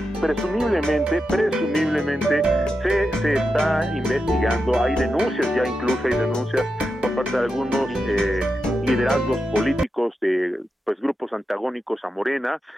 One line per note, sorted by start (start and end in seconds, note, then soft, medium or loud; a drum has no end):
0.00 0.54 G1 medium
0.00 0.59 D3 medium
0.00 0.60 G3 medium
0.00 0.61 B3 medium
0.00 0.59 G4 medium
0.15 0.37 G4 medium
0.15 0.41 A4 medium
0.15 high conga soft
0.15 maracas soft
0.37 0.60 D4 medium
0.37 0.61 B4 medium
0.37 high bongo medium
0.37 high conga medium
0.37 high timbale medium
0.37 maracas medium
0.60 1.25 D2 medium
0.60 0.82 G3 medium
0.60 0.83 B3 medium
0.60 0.82 G4 medium
0.60 1.05 A4 medium
0.60 0.83 C#5 medium
0.60 high conga soft
0.60 maracas soft
0.83 1.07 D5 medium
0.83 muted nylon-string guitar stroke medium
0.83 high bongo medium
0.83 high conga soft
0.83 low conga medium
0.83 high timbale medium
0.83 claves medium
0.83 maracas medium
1.06 1.29 B4 medium
1.06 1.51 D5 medium
1.06 high conga soft
1.06 high timbale medium
1.06 maracas soft
1.29 2.38 E2 medium
1.29 high bongo medium
1.29 low bongo medium
1.29 high conga medium
1.29 low timbale medium
1.29 maracas medium
1.33 1.55 G4 medium
1.51 1.75 G3 soft
1.51 1.75 B3 medium
1.51 1.74 G4 medium
1.51 1.76 A4 loud
1.51 1.74 B4 medium
1.51 high conga medium
1.51 high timbale loud
1.51 claves medium
1.51 maracas soft
1.74 2.43 B2 medium
1.74 2.46 E3 medium
1.74 2.43 G#3 medium
1.74 2.43 B3 medium
1.74 1.97 E4 medium
1.74 2.43 E4 medium
1.74 1.99 G#4 medium
1.74 high bongo medium
1.74 high timbale medium
1.74 maracas medium
1.98 2.43 G#4 medium
1.98 2.21 B4 medium
1.98 high bongo soft
1.98 high conga soft
1.98 maracas soft
2.21 2.45 D5 loud
2.21 high bongo medium
2.21 high conga loud
2.21 high timbale medium
2.21 claves medium
2.21 maracas medium
2.43 3.09 B1 medium
2.43 2.66 E3 medium
2.43 2.66 G#3 medium
2.43 2.67 B3 medium
2.43 2.66 E4 medium
2.43 2.67 C5 medium
2.43 2.89 E5 medium
2.43 high conga soft
2.43 high timbale medium
2.43 maracas soft
2.67 2.91 B4 medium
2.67 muted nylon-string guitar stroke medium
2.67 high bongo medium
2.67 high conga soft
2.67 maracas medium
2.90 3.15 A4 medium
2.90 3.35 B4 medium
2.90 high bongo soft
2.90 high conga soft
2.90 high timbale medium
2.90 maracas soft
3.13 4.22 A1 medium
3.13 3.29 B4 medium
3.13 high bongo medium
3.13 low bongo medium
3.13 high conga medium
3.13 high timbale loud
3.13 claves medium
3.13 maracas medium
3.30 3.44 C5 medium
3.35 3.58 E3 soft
3.35 3.59 G#3 soft
3.35 3.59 B3 soft
3.35 3.58 E4 medium
3.35 3.80 E5 medium
3.35 high bongo soft
3.35 high conga medium
3.35 high timbale medium
3.35 maracas soft
3.46 3.60 G#4 medium
3.59 4.27 E3 medium
3.59 4.28 G3 medium
3.59 4.27 C#4 medium
3.59 4.26 E4 medium
3.59 4.25 G4 medium
3.59 high bongo medium
3.59 high conga soft
3.59 high timbale medium
3.59 claves medium
3.59 maracas medium
3.82 4.04 G4 medium
3.82 high conga soft
3.82 maracas soft
4.05 4.27 E4 medium
4.05 high bongo medium
4.05 high conga medium
4.05 high timbale medium
4.05 maracas medium
4.27 4.93 C#2 medium
4.27 4.50 G3 medium
4.27 4.50 C#4 medium
4.27 4.50 E4 medium
4.27 4.54 F#4 medium
4.27 4.72 A4 medium
4.27 high conga soft
4.27 maracas soft
4.50 4.75 E4 medium
4.50 muted nylon-string guitar stroke medium
4.50 high bongo medium
4.50 high conga soft
4.50 low conga medium
4.50 high timbale medium
4.50 claves medium
4.50 maracas medium
4.73 4.97 F#4 medium
4.73 5.18 E5 medium
4.73 high conga soft
4.73 high timbale medium
4.73 maracas soft
4.96 6.05 D2 medium
4.96 5.20 G4 medium
4.96 high bongo medium
4.96 low bongo medium
4.96 high conga medium
4.96 low timbale medium
4.96 maracas medium
5.19 5.42 G3 soft
5.19 5.42 C#4 medium
5.19 5.42 E4 medium
5.19 5.43 G#4 loud
5.19 5.42 A4 medium
5.19 high conga medium
5.19 high timbale loud
5.19 claves medium
5.19 maracas soft
5.42 6.10 D3 medium
5.42 6.11 A3 medium
5.42 5.65 D4 medium
5.42 6.12 D4 medium
5.42 6.09 F#4 medium
5.42 5.67 F#4 medium
5.42 high bongo medium
5.42 high conga soft
5.42 high timbale medium
5.42 maracas medium
5.65 6.10 F#4 medium
5.65 5.91 A4 medium
5.65 high bongo soft
5.65 high conga soft
5.65 maracas soft
5.88 6.12 B4 medium
5.88 high bongo medium
5.88 high conga medium
5.88 high timbale medium
5.88 claves medium
5.88 maracas medium
6.11 6.54 A1 medium
6.11 6.33 A3 medium
6.11 6.34 D4 medium
6.11 6.33 F#4 medium
6.11 6.55 A4 medium
6.11 6.56 D5 medium
6.11 high conga soft
6.11 high timbale medium
6.11 maracas soft
6.34 muted nylon-string guitar stroke medium
6.34 high bongo medium
6.34 high conga soft
6.34 maracas medium
6.57 6.79 A1 medium
6.57 7.02 A4 medium
6.57 high bongo medium
6.57 high conga soft
6.57 high timbale medium
6.57 maracas soft
6.80 7.89 G1 medium
6.80 low bongo medium
6.80 high conga medium
6.80 high timbale medium
6.80 claves medium
6.80 maracas medium
7.03 7.26 A3 soft
7.03 7.26 D4 medium
7.03 7.25 F#4 medium
7.03 7.48 D5 medium
7.03 low bongo medium
7.03 high conga medium
7.03 high timbale medium
7.03 maracas soft
7.26 7.94 B2 medium
7.26 7.95 D3 medium
7.26 7.95 G3 medium
7.26 7.94 B3 medium
7.26 7.93 G4 medium
7.26 high bongo medium
7.26 high conga soft
7.26 high timbale medium
7.26 claves medium
7.26 maracas medium
7.49 7.72 G4 medium
7.49 high conga soft
7.49 maracas soft
7.72 7.95 D4 medium
7.72 high bongo medium
7.72 high conga medium
7.72 high timbale medium
7.72 maracas medium
7.94 8.60 B1 medium
7.94 8.18 D3 medium
7.94 8.18 G3 medium
7.94 8.18 B3 medium
7.94 8.17 G4 medium
7.94 8.40 B4 medium
7.94 high conga soft
7.94 maracas soft
8.18 8.42 B4 medium
8.18 muted nylon-string guitar stroke medium
8.18 high bongo medium
8.18 high conga soft
8.18 low conga medium
8.18 high timbale medium
8.18 claves medium
8.18 maracas medium
8.41 8.64 D4 medium
8.41 8.86 D5 medium
8.41 high conga soft
8.41 low conga medium
8.41 high timbale medium
8.41 maracas soft
8.64 9.72 A1 medium
8.64 8.88 G4 medium
8.64 high bongo medium
8.64 low bongo medium
8.64 high conga medium
8.64 low timbale medium
8.64 maracas medium
8.87 9.09 D3 medium
8.87 9.10 G3 medium
8.87 9.10 B3 medium
8.87 9.09 G4 medium
8.87 9.09 A4 medium
8.87 9.10 B4 loud
8.87 high conga medium
8.87 high timbale loud
8.87 claves medium
8.87 maracas soft
9.09 9.83 E3 medium
9.09 9.78 A3 medium
9.09 9.32 C4 medium
9.09 9.78 C4 medium
9.09 9.78 E4 medium
9.09 9.33 C5 medium
9.09 high bongo medium
9.09 high conga soft
9.09 high timbale medium
9.09 maracas medium
9.33 9.77 E4 medium
9.33 9.58 B4 medium
9.33 high bongo soft
9.33 high conga soft
9.33 maracas soft
9.56 9.78 D5 medium
9.56 high bongo medium
9.56 high conga loud
9.56 high timbale medium
9.56 claves medium
9.56 maracas medium
9.78 9.83 E2 loud
9.78 9.83 C4 medium
9.78 9.83 E4 medium
9.78 9.83 C5 medium
9.78 9.83 D#5 medium
9.78 high conga soft
9.78 high timbale medium
9.78 maracas soft